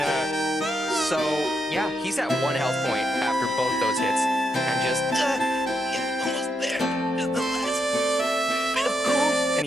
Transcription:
0.04 0.61 D#3 medium
0.04 0.60 G3 medium
0.04 0.60 D#4 medium
0.04 0.63 G4 medium
0.04 0.62 A#4 medium
0.04 0.32 G5 loud
0.32 0.59 G5 loud
0.60 0.89 G3 medium
0.60 0.90 D#4 medium
0.60 0.89 G4 medium
0.60 0.87 A#4 medium
0.60 1.02 F5 loud
0.88 1.16 D#4 soft
0.88 1.17 G4 medium
0.88 1.17 A#4 medium
1.02 1.13 D#5 loud
1.16 1.45 G3 medium
1.16 1.46 D#4 medium
1.16 1.44 G4 medium
1.16 1.43 A#4 medium
1.16 1.98 D#5 medium
1.44 1.73 D#4 soft
1.44 1.73 G4 medium
1.44 1.73 A#4 medium
1.73 2.30 G3 medium
1.73 2.30 D#4 medium
1.73 2.30 G4 medium
1.73 2.31 A#4 medium
2.29 2.86 C3 medium
2.29 2.86 E3 medium
2.29 2.84 G3 medium
2.29 2.86 C4 medium
2.29 2.86 E4 medium
2.29 2.88 C5 medium
2.29 2.61 E5 loud
2.59 2.88 F5 medium
2.85 3.14 G3 medium
2.85 3.14 C4 medium
2.85 3.13 E4 medium
2.85 3.12 C5 medium
2.85 3.30 G5 loud
3.13 3.41 G3 soft
3.13 3.41 C4 medium
3.13 3.42 E4 medium
3.13 3.42 C5 medium
3.28 4.00 B5 loud
3.42 3.70 G3 medium
3.42 3.70 C4 medium
3.42 3.69 E4 medium
3.42 3.68 C5 medium
3.69 3.96 G3 soft
3.69 3.97 C4 soft
3.69 3.98 E4 medium
3.69 3.98 C5 medium
3.97 4.53 G3 medium
3.97 4.54 C4 medium
3.97 4.54 E4 medium
3.97 4.55 C5 medium
3.97 4.55 A5 loud
4.54 5.11 C3 medium
4.54 5.11 E3 medium
4.54 5.08 G3 medium
4.54 5.10 C4 loud
4.54 5.10 E4 medium
4.54 5.12 C5 medium
4.54 5.07 G5 loud
5.09 5.38 G3 medium
5.09 5.39 C4 medium
5.09 5.38 E4 medium
5.09 5.37 C5 medium
5.09 5.38 A5 loud
5.38 5.65 G3 soft
5.38 5.66 C4 medium
5.38 5.67 E4 medium
5.38 5.67 C5 medium
5.38 5.65 A5 loud
5.66 5.95 G3 medium
5.66 5.95 C4 medium
5.66 5.95 E4 medium
5.66 5.93 C5 medium
5.66 6.47 G5 loud
5.94 6.22 G3 soft
5.94 6.23 C4 medium
5.94 6.24 E4 medium
5.94 6.23 C5 medium
6.23 6.79 G3 medium
6.23 6.80 C4 medium
6.23 6.80 E4 medium
6.23 6.80 C5 medium
6.79 7.36 F3 medium
6.79 7.34 A3 medium
6.79 7.36 C4 loud
6.79 7.36 A4 loud
6.79 7.36 D5 loud
7.35 7.64 A3 medium
7.35 7.64 C4 medium
7.35 7.65 A4 medium
7.35 7.67 C5 medium
7.35 7.63 D5 medium
7.64 7.93 C4 medium
7.64 7.93 A4 medium
7.64 7.92 D5 medium
7.64 8.22 D5 loud
7.93 8.21 A3 medium
7.93 8.21 C4 medium
7.93 8.20 A4 medium
7.93 8.19 D5 medium
8.20 8.48 C4 medium
8.20 8.49 A4 medium
8.20 8.48 D5 medium
8.20 8.75 E5 loud
8.48 9.05 A3 medium
8.48 9.07 C4 medium
8.48 9.06 A4 medium
8.48 9.06 D5 medium
8.76 9.62 D5 loud
9.06 9.62 F3 medium
9.06 9.60 A3 medium
9.06 9.61 C4 medium
9.06 9.62 A4 loud
9.06 9.62 D5 medium

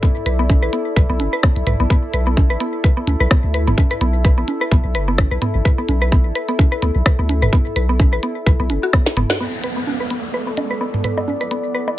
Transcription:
0.00 0.06 B3 medium
0.00 9.40 E4 medium
0.00 9.40 A4 medium
0.00 9.40 D5 medium
0.00 kick loud
0.26 0.64 B1 loud
0.26 0.32 B4 loud
0.26 closed hi-hat medium
0.26 claves medium
0.39 0.42 B3 medium
0.49 kick loud
0.49 high conga medium
0.63 0.69 A1 medium
0.63 0.67 B4 loud
0.73 0.77 B3 medium
0.73 closed hi-hat medium
0.96 1.05 B1 medium
0.96 1.02 B4 loud
0.96 kick loud
1.10 1.21 B1 medium
1.10 1.12 B3 medium
1.20 1.28 F#1 medium
1.20 closed hi-hat loud
1.20 high conga medium
1.33 1.37 B4 loud
1.43 1.47 B3 medium
1.43 kick loud
1.43 cross-stick loud
1.56 1.63 B1 medium
1.56 claves medium
1.67 1.75 B1 loud
1.67 1.72 B4 loud
1.67 closed hi-hat medium
1.67 mid tom medium
1.80 1.87 B1 loud
1.80 1.83 B3 medium
1.90 1.94 B3 medium
1.90 kick loud
2.14 2.52 B1 loud
2.14 2.19 B4 loud
2.14 closed hi-hat medium
2.27 2.30 B3 medium
2.37 kick loud
2.37 high conga medium
2.50 2.57 A1 medium
2.50 2.54 B4 loud
2.60 2.64 B3 medium
2.60 closed hi-hat medium
2.60 claves medium
2.84 2.89 B4 loud
2.84 kick loud
2.97 3.00 B3 medium
3.07 3.16 D2 medium
3.07 closed hi-hat medium
3.07 high conga medium
3.20 3.27 B1 loud
3.20 3.25 B4 loud
3.31 3.34 B3 medium
3.31 kick loud
3.31 cross-stick loud
3.44 3.69 D2 loud
3.54 3.60 B4 loud
3.54 closed hi-hat medium
3.67 3.74 F#1 medium
3.67 3.70 B3 medium
3.67 mid tom medium
3.78 kick loud
3.78 high conga medium
3.91 3.95 B4 loud
3.91 claves medium
4.01 4.39 B1 loud
4.01 4.05 B3 medium
4.01 closed hi-hat medium
4.25 4.30 B4 loud
4.25 kick loud
4.38 4.44 A1 medium
4.38 4.41 B3 medium
4.48 closed hi-hat medium
4.48 high conga medium
4.61 4.65 B4 loud
4.71 4.80 B1 medium
4.71 4.75 B3 medium
4.71 kick loud
4.84 4.96 B1 medium
4.95 5.20 F#1 medium
4.95 5.00 B4 loud
4.95 closed hi-hat medium
5.08 5.11 B3 medium
5.18 5.27 A1 loud
5.18 kick loud
5.18 cross-stick loud
5.18 high conga medium
5.18 claves medium
5.31 5.38 B1 medium
5.31 5.36 B4 medium
5.42 5.45 B3 medium
5.42 closed hi-hat medium
5.42 mid tom medium
5.55 5.62 A1 medium
5.65 5.71 B4 loud
5.65 kick loud
5.78 5.81 B3 medium
5.89 6.27 B1 medium
5.89 closed hi-hat medium
5.89 high conga medium
6.02 6.06 B4 loud
6.12 6.16 B3 medium
6.12 kick loud
6.25 6.32 A1 medium
6.35 6.41 B4 loud
6.35 closed hi-hat medium
6.49 6.51 B3 medium
6.49 claves medium
6.59 kick loud
6.59 high conga medium
6.72 6.76 B4 loud
6.82 6.91 D2 medium
6.82 6.86 B3 medium
6.82 closed hi-hat medium
6.96 7.02 B1 loud
7.06 7.11 B4 loud
7.06 kick loud
7.06 cross-stick loud
7.19 7.44 D2 loud
7.19 7.22 B3 medium
7.29 closed hi-hat medium
7.29 high conga medium
7.42 7.49 F#1 medium
7.42 7.47 B4 loud
7.42 mid tom medium
7.53 7.56 B3 medium
7.53 kick loud
7.76 8.14 B1 loud
7.76 7.82 B4 loud
7.76 closed hi-hat medium
7.76 claves medium
7.89 7.92 B3 medium
8.00 kick loud
8.00 high conga medium
8.13 8.19 A1 medium
8.13 8.17 B4 loud
8.23 8.27 B3 medium
8.23 closed hi-hat medium
8.46 8.55 B1 medium
8.46 8.52 B4 loud
8.46 kick loud
8.60 8.71 B1 medium
8.60 8.62 B3 medium
8.70 8.78 F#1 medium
8.70 closed hi-hat medium
8.70 high conga medium
8.83 8.86 F#4 medium
8.93 8.97 B3 medium
8.93 kick loud
8.93 cross-stick loud
9.06 snare medium
9.06 claves medium
9.17 9.25 F#1 medium
9.17 9.19 B3 loud
9.17 closed hi-hat medium
9.17 mid tom medium
9.30 9.33 F#4 loud
9.30 snare loud
9.40 11.98 B3 medium
9.40 9.44 B3 medium
9.40 downlifter medium
9.53 11.98 A4 medium
9.53 11.98 D5 medium
9.64 11.98 E4 medium
9.64 9.69 B4 loud
9.64 closed hi-hat medium
9.77 9.80 B3 medium
9.87 high conga medium
10.00 10.05 B4 medium
10.10 10.14 B3 medium
10.10 closed hi-hat medium
10.10 claves medium
10.34 10.39 B4 loud
10.47 10.50 B3 medium
10.57 closed hi-hat medium
10.57 high bongo medium
10.57 high conga medium
10.71 10.75 B4 loud
10.81 10.84 B3 medium
10.94 mid tom medium
11.04 11.10 B4 medium
11.04 closed hi-hat medium
11.04 mid tom medium
11.17 11.20 B3 medium
11.17 high bongo medium
11.28 high conga medium
11.41 11.45 B4 medium
11.41 claves medium
11.51 11.55 B3 medium
11.51 closed hi-hat medium
11.75 11.80 B4 loud
11.88 11.91 B3 medium
11.88 high bongo medium

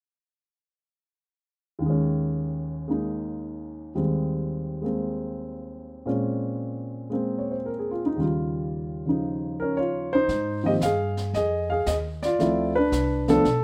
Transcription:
1.79 3.93 D#2 soft
1.79 3.94 D#3 soft
1.86 2.86 G#3 soft
1.86 3.98 C#4 soft
2.88 3.94 G#3 soft
2.88 3.95 A#3 soft
2.88 3.96 D#4 soft
3.95 6.06 D#2 soft
3.95 6.06 G3 soft
3.95 4.80 G#3 soft
3.95 4.84 C4 soft
4.82 6.05 G#3 soft
4.82 6.06 A#3 soft
4.82 6.05 C4 soft
6.06 8.17 A#2 soft
6.06 7.08 G#3 soft
6.06 7.12 C4 soft
6.06 8.18 C#4 soft
7.10 8.16 G#3 soft
7.10 8.17 A#3 soft
7.10 8.18 C4 soft
7.38 7.55 C#5 soft
7.51 7.70 C5 soft
7.66 7.90 A#4 soft
7.79 8.01 G#4 soft
7.91 8.07 F4 soft
8.06 8.24 D#4 soft
8.16 10.28 D#2 soft
8.16 9.04 C#3 soft
8.16 10.30 G3 soft
8.21 9.78 F4 soft
9.06 10.28 C#3 soft
9.06 10.29 F3 soft
9.06 10.13 D#4 soft
9.60 9.77 C#4 soft
9.60 9.75 A#4 medium
9.77 10.11 F4 soft
9.77 10.13 C#5 medium
10.13 10.62 D#4 soft
10.13 10.61 C5 medium
10.28 10.80 G#2 medium
10.28 brush sweep soft
10.28 kick soft
10.28 snare soft
10.64 10.79 D#3 soft
10.64 10.80 F3 soft
10.64 10.80 A#3 soft
10.64 10.80 C4 soft
10.64 10.71 D#5 medium
10.68 10.73 G4 medium
10.81 11.32 G2 medium
10.81 11.31 F5 medium
10.81 kick soft
10.81 snare soft
10.81 hi-hat pedal soft
10.85 11.32 G#4 medium
11.17 snare soft
11.33 11.85 F2 medium
11.33 11.69 G#4 medium
11.33 11.68 D#5 medium
11.33 brush sweep soft
11.33 kick soft
11.33 snare soft
11.70 11.87 G#4 medium
11.70 11.86 F5 medium
11.86 12.38 D#2 medium
11.86 11.97 G#4 medium
11.86 11.95 D#5 medium
11.86 kick soft
11.86 snare soft
11.86 hi-hat pedal soft
12.22 12.73 F4 medium
12.22 12.77 D5 medium
12.22 snare soft
12.39 12.91 D2 medium
12.39 12.72 F3 soft
12.39 12.72 A3 soft
12.39 12.72 C4 soft
12.39 12.73 E4 medium
12.39 brush sweep soft
12.39 kick soft
12.39 snare soft
12.76 13.26 D4 medium
12.76 13.30 B4 medium
12.92 13.43 C2 medium
12.92 kick soft
12.92 snare soft
12.92 hi-hat pedal soft
13.28 13.43 F3 soft
13.28 13.44 A3 soft
13.28 13.44 B3 soft
13.28 13.44 D4 medium
13.28 13.63 A4 medium
13.28 snare soft
13.44 13.63 B1 medium
13.44 brush sweep soft
13.44 kick soft
13.44 snare soft

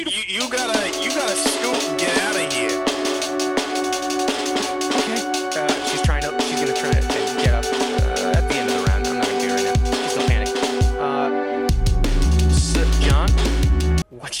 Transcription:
0.40 6.00 D4 medium
0.40 6.00 F#4 medium
0.40 6.00 C#5 medium
0.40 3.19 E5 medium
0.40 closed hi-hat medium
0.57 closed hi-hat medium
0.74 snare loud
0.74 closed hi-hat medium
0.93 closed hi-hat medium
1.02 closed hi-hat soft
1.10 closed hi-hat medium
1.19 closed hi-hat soft
1.28 closed hi-hat medium
1.37 closed hi-hat soft
1.46 snare loud
1.46 closed hi-hat medium
1.55 snare soft
1.64 closed hi-hat medium
1.73 snare medium
1.80 closed hi-hat medium
1.99 closed hi-hat medium
2.07 snare soft
2.15 snare loud
2.15 closed hi-hat medium
2.32 closed hi-hat medium
2.50 closed hi-hat medium
2.69 closed hi-hat medium
2.87 snare loud
2.87 closed hi-hat medium
3.04 snare soft
3.04 closed hi-hat medium
3.14 closed hi-hat soft
3.22 11.65 F#5 medium
3.22 closed hi-hat medium
3.40 closed hi-hat medium
3.57 snare loud
3.57 closed hi-hat medium
3.75 closed hi-hat medium
3.84 closed hi-hat soft
3.93 closed hi-hat medium
4.02 closed hi-hat soft
4.10 closed hi-hat medium
4.19 closed hi-hat soft
4.28 snare loud
4.28 closed hi-hat medium
4.37 snare soft
4.46 closed hi-hat medium
4.55 snare medium
4.62 closed hi-hat medium
4.81 closed hi-hat medium
4.90 snare soft
4.98 snare loud
4.98 closed hi-hat medium
5.16 closed hi-hat medium
5.34 closed hi-hat medium
5.52 closed hi-hat medium
5.69 snare loud
5.69 closed hi-hat medium
5.87 snare soft
5.87 closed hi-hat medium
5.95 closed hi-hat soft
6.04 11.65 B3 medium
6.04 11.65 G4 medium
6.04 8.84 A4 medium
6.04 kick loud
6.04 closed hi-hat medium
6.22 closed hi-hat medium
6.39 snare loud
6.39 closed hi-hat medium
6.57 closed hi-hat medium
6.66 closed hi-hat soft
6.76 closed hi-hat medium
6.84 closed hi-hat soft
6.92 kick loud
6.92 closed hi-hat medium
7.01 closed hi-hat soft
7.10 snare loud
7.10 closed hi-hat medium
7.18 snare soft
7.27 closed hi-hat medium
7.37 snare soft
7.44 kick loud
7.44 closed hi-hat medium
7.63 closed hi-hat medium
7.72 snare soft
7.80 snare loud
7.80 closed hi-hat medium
7.98 kick medium
7.98 closed hi-hat medium
8.16 closed hi-hat medium
8.34 kick loud
8.34 closed hi-hat medium
8.50 snare loud
8.50 closed hi-hat medium
8.68 snare soft
8.68 closed hi-hat medium
8.78 closed hi-hat soft
8.87 11.66 B4 medium
8.87 kick loud
8.87 closed hi-hat medium
9.04 closed hi-hat medium
9.23 snare loud
9.23 closed hi-hat medium
9.40 closed hi-hat medium
9.49 closed hi-hat soft
9.57 closed hi-hat medium
9.66 closed hi-hat soft
9.75 kick loud
9.75 closed hi-hat medium
9.85 closed hi-hat soft
9.92 snare loud
9.92 closed hi-hat medium
10.02 snare soft
10.10 closed hi-hat medium
10.19 snare medium
10.28 kick loud
10.28 closed hi-hat medium
10.46 closed hi-hat medium
10.55 snare soft
10.63 snare loud
10.63 closed hi-hat medium
10.81 kick medium
10.81 closed hi-hat medium
10.98 swell medium
11.69 12.23 D1 medium
11.69 14.02 E3 medium
11.69 14.02 C#4 medium
11.69 14.02 D4 medium
11.69 14.02 F#4 medium
11.69 kick loud
11.69 closed hi-hat medium
11.86 kick medium
11.86 closed hi-hat medium
12.04 snare loud
12.04 closed hi-hat loud
12.04 closed hi-hat medium
12.22 12.59 D2 loud
12.22 closed hi-hat medium
12.31 closed hi-hat soft
12.39 closed hi-hat medium
12.49 closed hi-hat soft
12.57 13.65 A1 medium
12.57 kick loud
12.57 closed hi-hat medium
12.67 closed hi-hat soft
12.75 snare loud
12.75 closed hi-hat medium
12.84 snare soft
12.93 closed hi-hat medium
13.02 snare medium
13.10 kick loud
13.10 closed hi-hat medium
13.10 closed hi-hat loud
13.28 kick medium
13.28 closed hi-hat medium
13.37 snare soft
13.45 snare loud
13.45 closed hi-hat medium
13.63 13.97 D2 loud
13.63 kick loud
13.63 closed hi-hat medium
13.80 closed hi-hat medium
13.98 closed hi-hat medium

